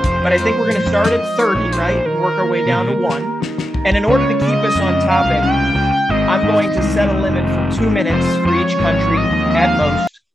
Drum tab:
HH |x-x-x-x-x-x-|------------|------------|------------|
SD |------o-----|------o-oo--|------------|------------|
FT |------------|----------o-|------------|------------|
BD |o-----------|-----------o|------------|------------|

HH |------------|
SD |------------|
FT |------------|
BD |------------|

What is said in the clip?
But I think we're mm-hmm. going to start at 30, right? And work our way down mm-hmm. to one. And in order to keep us on topic, I'm going to set a limit for two minutes for each country at most.